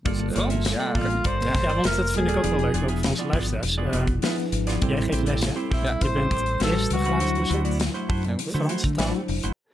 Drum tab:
HH |x-xxxxoxxxxxx-xx|xxxxxxoxx-xxxxxx|xxxxxxoxx-xxxxxx|xxxxxxoxx-xxxxox|
SD |----o-----o-o---|----o-------o--o|----o-o-----o---|----o-------o---|
BD |o-----o-o-o-----|------o----o----|o-----o-o-o-----|------o----o----|